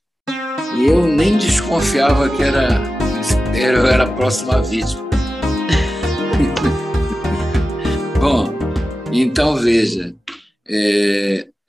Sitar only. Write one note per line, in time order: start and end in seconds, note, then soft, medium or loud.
0.27 0.56 C4 medium
0.58 1.18 D#4 medium
1.18 1.75 F4 loud
1.79 2.07 G4 loud
2.09 2.40 G#4 loud
2.40 3.00 F4 loud
3.00 3.57 D#4 medium
5.12 5.42 C4 medium
5.42 6.03 D#4 medium
6.03 6.53 F4 loud
6.57 6.63 G#4 medium
6.64 6.93 G4 loud
6.94 7.22 G4 loud
7.25 7.81 F4 loud
7.85 8.42 G4 medium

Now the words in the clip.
E eu nem desconfiava que era, era, era a próxima vítima. Né? Bom, então veja, é,